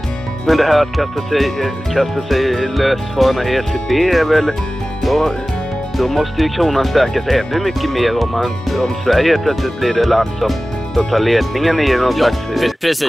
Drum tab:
SD |----o-------o---|----o-------o---|----o-------o---|----o-------o---|
FT |o-o-o-o-o-o-o-o-|o-o-o-o-o-o-o-o-|o-o-o-o-o-o-o-o-|o-o-o-o-o-o-o-o-|
BD |o---o---o---o---|o---o---o---o---|o---o---o---o---|o---o---o---o---|

SD |----o-------o---|----o-------o---|----o---o-ooo-oo|
FT |o-o-o-o-o-o-o-o-|o-o-o-o-o-o-o-o-|o-o-o-o---------|
BD |o---o---o---o---|o---o---o---o---|o---o---o---o---|